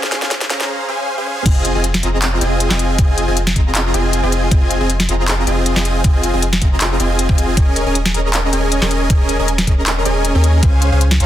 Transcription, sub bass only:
0, 0, Header, 1, 2, 480
1, 0, Start_track
1, 0, Key_signature, -4, "minor"
1, 0, Tempo, 382166
1, 1830, Time_signature, 4, 2, 24, 8
1, 14132, End_track
2, 0, Start_track
2, 0, Title_t, "Sub bass"
2, 0, Program_c, 0, 38
2, 0, Note_on_c, 0, 37, 99
2, 254, Note_off_c, 0, 37, 0
2, 282, Note_on_c, 0, 37, 98
2, 610, Note_off_c, 0, 37, 0
2, 634, Note_on_c, 0, 37, 94
2, 872, Note_off_c, 0, 37, 0
2, 1830, Note_on_c, 0, 29, 95
2, 2173, Note_off_c, 0, 29, 0
2, 2201, Note_on_c, 0, 29, 92
2, 2529, Note_off_c, 0, 29, 0
2, 2552, Note_on_c, 0, 29, 97
2, 3008, Note_off_c, 0, 29, 0
2, 3031, Note_on_c, 0, 29, 99
2, 3373, Note_off_c, 0, 29, 0
2, 3398, Note_on_c, 0, 29, 97
2, 3728, Note_off_c, 0, 29, 0
2, 3749, Note_on_c, 0, 29, 100
2, 4092, Note_off_c, 0, 29, 0
2, 4118, Note_on_c, 0, 29, 96
2, 4447, Note_off_c, 0, 29, 0
2, 4469, Note_on_c, 0, 29, 96
2, 4927, Note_off_c, 0, 29, 0
2, 4951, Note_on_c, 0, 29, 100
2, 5293, Note_off_c, 0, 29, 0
2, 5319, Note_on_c, 0, 29, 100
2, 5648, Note_off_c, 0, 29, 0
2, 5669, Note_on_c, 0, 29, 97
2, 6012, Note_off_c, 0, 29, 0
2, 6037, Note_on_c, 0, 29, 94
2, 6367, Note_off_c, 0, 29, 0
2, 6390, Note_on_c, 0, 29, 100
2, 6848, Note_off_c, 0, 29, 0
2, 6870, Note_on_c, 0, 29, 98
2, 7212, Note_off_c, 0, 29, 0
2, 7238, Note_on_c, 0, 29, 99
2, 7567, Note_off_c, 0, 29, 0
2, 7590, Note_on_c, 0, 29, 98
2, 7932, Note_off_c, 0, 29, 0
2, 7959, Note_on_c, 0, 29, 98
2, 8288, Note_off_c, 0, 29, 0
2, 8310, Note_on_c, 0, 29, 96
2, 8767, Note_off_c, 0, 29, 0
2, 8790, Note_on_c, 0, 29, 100
2, 9133, Note_off_c, 0, 29, 0
2, 9158, Note_on_c, 0, 29, 96
2, 9488, Note_off_c, 0, 29, 0
2, 9509, Note_on_c, 0, 27, 97
2, 9852, Note_off_c, 0, 27, 0
2, 9876, Note_on_c, 0, 27, 93
2, 10207, Note_off_c, 0, 27, 0
2, 10227, Note_on_c, 0, 27, 93
2, 10686, Note_off_c, 0, 27, 0
2, 10707, Note_on_c, 0, 27, 102
2, 11051, Note_off_c, 0, 27, 0
2, 11074, Note_on_c, 0, 27, 102
2, 11406, Note_off_c, 0, 27, 0
2, 11428, Note_on_c, 0, 27, 94
2, 11772, Note_off_c, 0, 27, 0
2, 11796, Note_on_c, 0, 27, 97
2, 12126, Note_off_c, 0, 27, 0
2, 12148, Note_on_c, 0, 27, 98
2, 12607, Note_off_c, 0, 27, 0
2, 12630, Note_on_c, 0, 27, 96
2, 12972, Note_off_c, 0, 27, 0
2, 13000, Note_on_c, 0, 39, 99
2, 13329, Note_off_c, 0, 39, 0
2, 13350, Note_on_c, 0, 37, 99
2, 13692, Note_off_c, 0, 37, 0
2, 13720, Note_on_c, 0, 37, 97
2, 14048, Note_off_c, 0, 37, 0
2, 14070, Note_on_c, 0, 37, 96
2, 14132, Note_off_c, 0, 37, 0
2, 14132, End_track
0, 0, End_of_file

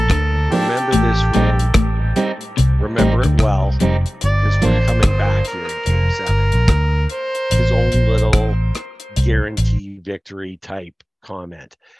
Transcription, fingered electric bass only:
0, 0, Header, 1, 2, 480
1, 0, Start_track
1, 0, Key_signature, -2, "minor"
1, 0, Tempo, 822707
1, 539, Time_signature, 4, 2, 24, 8
1, 5721, End_track
2, 0, Start_track
2, 0, Title_t, "Fingered electric bass"
2, 0, Program_c, 0, 33
2, 60, Note_on_c, 0, 38, 89
2, 274, Note_off_c, 0, 38, 0
2, 549, Note_on_c, 0, 33, 100
2, 759, Note_off_c, 0, 33, 0
2, 790, Note_on_c, 0, 34, 86
2, 999, Note_off_c, 0, 34, 0
2, 1024, Note_on_c, 0, 33, 83
2, 1236, Note_off_c, 0, 33, 0
2, 1511, Note_on_c, 0, 36, 87
2, 1636, Note_off_c, 0, 36, 0
2, 1749, Note_on_c, 0, 33, 85
2, 1875, Note_off_c, 0, 33, 0
2, 1898, Note_on_c, 0, 38, 91
2, 1976, Note_off_c, 0, 38, 0
2, 1983, Note_on_c, 0, 36, 83
2, 2195, Note_off_c, 0, 36, 0
2, 2230, Note_on_c, 0, 29, 82
2, 2356, Note_off_c, 0, 29, 0
2, 2471, Note_on_c, 0, 31, 89
2, 2680, Note_off_c, 0, 31, 0
2, 2710, Note_on_c, 0, 33, 80
2, 2919, Note_off_c, 0, 33, 0
2, 2943, Note_on_c, 0, 31, 93
2, 3156, Note_off_c, 0, 31, 0
2, 3426, Note_on_c, 0, 29, 87
2, 3553, Note_off_c, 0, 29, 0
2, 3669, Note_on_c, 0, 31, 72
2, 3795, Note_off_c, 0, 31, 0
2, 3814, Note_on_c, 0, 34, 92
2, 3894, Note_off_c, 0, 34, 0
2, 3903, Note_on_c, 0, 38, 86
2, 4116, Note_off_c, 0, 38, 0
2, 4388, Note_on_c, 0, 33, 96
2, 4598, Note_off_c, 0, 33, 0
2, 4633, Note_on_c, 0, 34, 88
2, 4841, Note_off_c, 0, 34, 0
2, 4868, Note_on_c, 0, 33, 95
2, 5078, Note_off_c, 0, 33, 0
2, 5351, Note_on_c, 0, 36, 94
2, 5476, Note_off_c, 0, 36, 0
2, 5589, Note_on_c, 0, 33, 77
2, 5715, Note_off_c, 0, 33, 0
2, 5721, End_track
0, 0, End_of_file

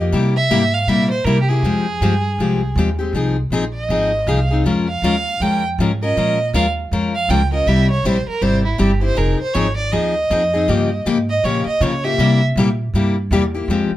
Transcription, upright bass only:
0, 0, Header, 1, 3, 480
1, 0, Start_track
1, 0, Key_signature, -4, "minor"
1, 0, Tempo, 376412
1, 173, Time_signature, 4, 2, 24, 8
1, 17812, End_track
2, 0, Start_track
2, 0, Title_t, "Upright bass"
2, 0, Program_c, 0, 32
2, 0, Note_on_c, 0, 41, 91
2, 147, Note_off_c, 0, 41, 0
2, 155, Note_on_c, 0, 48, 78
2, 629, Note_off_c, 0, 48, 0
2, 638, Note_on_c, 0, 44, 76
2, 1104, Note_off_c, 0, 44, 0
2, 1111, Note_on_c, 0, 46, 69
2, 1583, Note_off_c, 0, 46, 0
2, 1591, Note_on_c, 0, 48, 89
2, 2066, Note_off_c, 0, 48, 0
2, 2074, Note_on_c, 0, 41, 83
2, 2548, Note_off_c, 0, 41, 0
2, 2562, Note_on_c, 0, 43, 78
2, 3032, Note_off_c, 0, 43, 0
2, 3040, Note_on_c, 0, 36, 70
2, 3506, Note_off_c, 0, 36, 0
2, 3514, Note_on_c, 0, 39, 86
2, 3982, Note_off_c, 0, 39, 0
2, 3989, Note_on_c, 0, 36, 79
2, 4458, Note_off_c, 0, 36, 0
2, 4466, Note_on_c, 0, 34, 68
2, 4945, Note_off_c, 0, 34, 0
2, 4955, Note_on_c, 0, 32, 74
2, 5430, Note_off_c, 0, 32, 0
2, 5441, Note_on_c, 0, 36, 87
2, 5908, Note_off_c, 0, 36, 0
2, 5916, Note_on_c, 0, 41, 78
2, 6391, Note_off_c, 0, 41, 0
2, 6400, Note_on_c, 0, 39, 82
2, 6873, Note_off_c, 0, 39, 0
2, 6888, Note_on_c, 0, 41, 75
2, 7357, Note_off_c, 0, 41, 0
2, 7377, Note_on_c, 0, 44, 96
2, 7842, Note_off_c, 0, 44, 0
2, 7862, Note_on_c, 0, 46, 78
2, 8325, Note_off_c, 0, 46, 0
2, 8333, Note_on_c, 0, 39, 82
2, 8801, Note_off_c, 0, 39, 0
2, 8817, Note_on_c, 0, 41, 76
2, 9283, Note_off_c, 0, 41, 0
2, 9290, Note_on_c, 0, 37, 90
2, 9760, Note_off_c, 0, 37, 0
2, 9774, Note_on_c, 0, 36, 81
2, 10242, Note_off_c, 0, 36, 0
2, 10248, Note_on_c, 0, 34, 75
2, 10525, Note_off_c, 0, 34, 0
2, 10729, Note_on_c, 0, 32, 67
2, 11200, Note_off_c, 0, 32, 0
2, 11215, Note_on_c, 0, 31, 86
2, 11683, Note_off_c, 0, 31, 0
2, 11689, Note_on_c, 0, 29, 78
2, 11966, Note_off_c, 0, 29, 0
2, 12180, Note_on_c, 0, 32, 79
2, 12646, Note_off_c, 0, 32, 0
2, 12663, Note_on_c, 0, 39, 70
2, 13128, Note_off_c, 0, 39, 0
2, 13138, Note_on_c, 0, 41, 93
2, 13605, Note_off_c, 0, 41, 0
2, 13624, Note_on_c, 0, 43, 82
2, 14089, Note_off_c, 0, 43, 0
2, 14097, Note_on_c, 0, 44, 74
2, 14565, Note_off_c, 0, 44, 0
2, 14582, Note_on_c, 0, 46, 78
2, 14853, Note_off_c, 0, 46, 0
2, 15055, Note_on_c, 0, 49, 99
2, 15523, Note_off_c, 0, 49, 0
2, 15528, Note_on_c, 0, 48, 84
2, 15999, Note_off_c, 0, 48, 0
2, 16012, Note_on_c, 0, 46, 88
2, 16481, Note_off_c, 0, 46, 0
2, 16495, Note_on_c, 0, 43, 77
2, 16962, Note_off_c, 0, 43, 0
2, 16968, Note_on_c, 0, 40, 95
2, 17438, Note_off_c, 0, 40, 0
2, 17444, Note_on_c, 0, 41, 87
2, 17721, Note_off_c, 0, 41, 0
2, 17812, End_track
3, 0, Start_track
3, 0, Title_t, "Muted upright bass strokes"
3, 10548, Note_on_c, 9, 29, 38
3, 10676, Note_off_c, 9, 29, 0
3, 14871, Note_on_c, 9, 29, 38
3, 14998, Note_off_c, 9, 29, 0
3, 17735, Note_on_c, 9, 29, 38
3, 17812, Note_off_c, 9, 29, 0
3, 17812, End_track
0, 0, End_of_file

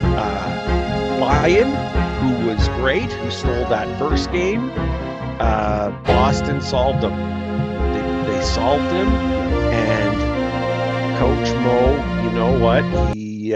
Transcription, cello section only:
0, 0, Header, 1, 2, 480
1, 0, Start_track
1, 0, Tempo, 853485
1, 1452, Time_signature, 4, 2, 24, 8
1, 1935, Tempo, 873362
1, 3855, Tempo, 855920
1, 7331, End_track
2, 0, Start_track
2, 0, Title_t, "Cello section"
2, 0, Program_c, 0, 48
2, 16, Note_on_c, 0, 41, 77
2, 61, Note_off_c, 0, 41, 0
2, 132, Note_on_c, 0, 41, 51
2, 177, Note_off_c, 0, 41, 0
2, 259, Note_on_c, 0, 41, 48
2, 304, Note_off_c, 0, 41, 0
2, 377, Note_on_c, 0, 41, 72
2, 422, Note_off_c, 0, 41, 0
2, 499, Note_on_c, 0, 41, 47
2, 544, Note_off_c, 0, 41, 0
2, 619, Note_on_c, 0, 41, 47
2, 664, Note_off_c, 0, 41, 0
2, 736, Note_on_c, 0, 41, 69
2, 781, Note_off_c, 0, 41, 0
2, 855, Note_on_c, 0, 41, 47
2, 900, Note_off_c, 0, 41, 0
2, 974, Note_on_c, 0, 41, 51
2, 1019, Note_off_c, 0, 41, 0
2, 1090, Note_on_c, 0, 41, 66
2, 1135, Note_off_c, 0, 41, 0
2, 1212, Note_on_c, 0, 41, 47
2, 1257, Note_off_c, 0, 41, 0
2, 1329, Note_on_c, 0, 41, 50
2, 1373, Note_off_c, 0, 41, 0
2, 1451, Note_on_c, 0, 42, 71
2, 1496, Note_off_c, 0, 42, 0
2, 1571, Note_on_c, 0, 42, 46
2, 1616, Note_off_c, 0, 42, 0
2, 1688, Note_on_c, 0, 42, 48
2, 1733, Note_off_c, 0, 42, 0
2, 1810, Note_on_c, 0, 42, 45
2, 1855, Note_off_c, 0, 42, 0
2, 1936, Note_on_c, 0, 42, 66
2, 1980, Note_off_c, 0, 42, 0
2, 2057, Note_on_c, 0, 42, 43
2, 2101, Note_off_c, 0, 42, 0
2, 2174, Note_on_c, 0, 42, 43
2, 2218, Note_off_c, 0, 42, 0
2, 2294, Note_on_c, 0, 42, 66
2, 2338, Note_off_c, 0, 42, 0
2, 2417, Note_on_c, 0, 48, 42
2, 2461, Note_off_c, 0, 48, 0
2, 2541, Note_on_c, 0, 48, 43
2, 2585, Note_off_c, 0, 48, 0
2, 2664, Note_on_c, 0, 48, 57
2, 2708, Note_off_c, 0, 48, 0
2, 2788, Note_on_c, 0, 48, 43
2, 2832, Note_off_c, 0, 48, 0
2, 2908, Note_on_c, 0, 48, 46
2, 2952, Note_off_c, 0, 48, 0
2, 3028, Note_on_c, 0, 48, 59
2, 3072, Note_off_c, 0, 48, 0
2, 3144, Note_on_c, 0, 48, 43
2, 3188, Note_off_c, 0, 48, 0
2, 3269, Note_on_c, 0, 48, 44
2, 3313, Note_off_c, 0, 48, 0
2, 3383, Note_on_c, 0, 56, 92
2, 4314, Note_off_c, 0, 56, 0
2, 4338, Note_on_c, 0, 60, 80
2, 5278, Note_off_c, 0, 60, 0
2, 5296, Note_on_c, 0, 62, 89
2, 5767, Note_off_c, 0, 62, 0
2, 5775, Note_on_c, 0, 60, 84
2, 6254, Note_on_c, 0, 58, 76
2, 6255, Note_off_c, 0, 60, 0
2, 6732, Note_on_c, 0, 53, 75
2, 6734, Note_off_c, 0, 58, 0
2, 7213, Note_off_c, 0, 53, 0
2, 7214, Note_on_c, 0, 56, 91
2, 7331, Note_off_c, 0, 56, 0
2, 7331, End_track
0, 0, End_of_file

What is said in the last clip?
uh, Lyon, who was great, who stole that first game, uh, Boston solved him. They they solved him. Yeah, and Coach Mo, you know what he.